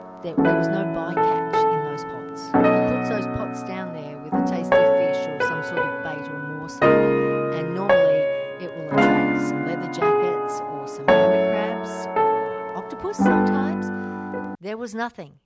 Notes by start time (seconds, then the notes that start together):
Already playing: F#2 F#3 A3 E4 A4 C#5
0.37 E3 C#4 F#4 A4
0.45 E4 B4
1.17 A4
1.53 A4
2.54 B2 F#3 C#4 D#4 A4
2.60 A4 D#5
4.32 F#3 B3 C#4 F#4
4.72 A4 C#5
5.40 B4
5.77 B4
6.81 C#3 G#3 A#3 D#4 F4 A#4 D#5
7.89 C#5
8.91 C#3 G#3
8.96 B3 D4 F5
9.01 F4 B4
10.02 G#4
11.08 F#2 F#3 A3 E4 A4 C#5
12.16 A4
13.19 G2 G3
13.24 B3 F4 B4
13.30 A4
14.34 B4